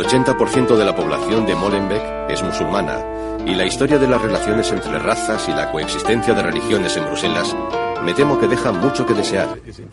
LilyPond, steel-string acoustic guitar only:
\new Staff \with { instrumentName = "Steel-string acoustic guitar" } { \time 4/4 \key d \minor \tempo 4 = 126 a,4 <g a cis'>4 e,4 <g a cis'>4 | d4 <a d' f'>4 a,4 <a d' f'>4 | d4 <d' f' e''>4 a,4 <f d' e'>4 | g,4 <g a bes>4 d4 <g a bes>4 |
d4 <a d' f'>4 a,4 <f a d'>4 | }